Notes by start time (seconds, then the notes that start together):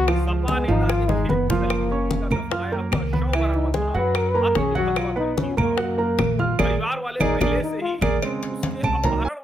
Already playing: C#2
0.07 F3 F4 F5, high bongo, high conga, claves
0.28 G#3, high bongo, high conga
0.48 G#3 B3 G#4 G#5, high bongo, high conga
0.68 G#1 F3 D#4 F4 F5, high bongo
0.89 F4, high bongo, high conga, claves
1.08 G#3 D#4 G#4 G#5, high bongo, high conga
1.29 F#1 B3 B4 B5, high conga
1.50 F3 A#3 F4 F5, low bongo, low conga
1.70 high bongo, high conga, claves
1.90 C#4 C#5 C#6, high conga
2.11 high bongo, high conga
2.30 F#2 A#3 A#4 A#5, low conga, claves
2.51 F4 F5 F6, high bongo, high conga
2.72 A#3 A#4 A#5, high conga
2.92 C#2, high bongo, low bongo, high conga, claves
3.13 B3 B4 B5, high conga
3.33 E3 E4 E5, high bongo, high conga, claves
3.54 D#4, high bongo, high conga
3.74 G#3 G#4 G#5, high bongo, high conga
3.94 F#2 F#3 F#4 B4 F#5, high bongo
4.15 A#4, high bongo, high conga, claves
4.30 B4
4.34 A#3 A#4 A#5, high conga
4.44 A#4
4.55 B1 C#4 G#4 C#5 C#6, high bongo, low bongo, high conga
4.75 F#3 F#4 F#5, high bongo, high conga
4.96 F4, high bongo, claves
5.16 B3 D#4 B4 B5, high conga
5.38 C#4, high bongo, high conga
5.57 F#2 A#3 A#4 A#5, low conga, claves
5.77 F#4 F#5 F#6, high bongo, high conga
5.98 A#3 A#4 A#5, high conga
6.18 A#1, high bongo, low bongo, high conga, claves
6.39 F4 F5 F6, high conga
6.59 A#1 G#4 A#4 D5, low bongo, high conga, claves
7.20 A#1 D#4 G#4 A#4 D5, low bongo, high conga, claves
7.40 A#1 D4 G#4 A#4 D5, low bongo, high conga, claves
7.61 D#4
7.81 F4
8.01 A#1 G#4 A#4 D5, low bongo, high conga, claves
8.22 C#3 G#3 C4, cowbell, high conga, claves
8.43 cowbell, high conga
8.63 cowbell, high conga
8.83 C2 A5, low conga, claves
9.04 D#3 F#3 A#3 A#5, cowbell, high conga, low conga
9.24 G#5, high conga